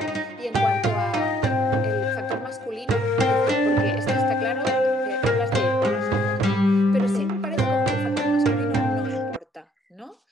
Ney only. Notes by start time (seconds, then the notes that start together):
Already playing: D#5
0.55 G5
0.85 F5
1.14 F5
1.18 D#5
1.43 C5 D5
2.89 A#4
3.48 D#5
3.52 D5
4.08 C5
4.66 C5
5.10 C5
5.23 A#4
5.52 C5
5.82 G#4
6.41 G4
7.52 D5
7.58 C5
8.17 D5 D#5
8.47 A#4
8.76 D5
8.81 C5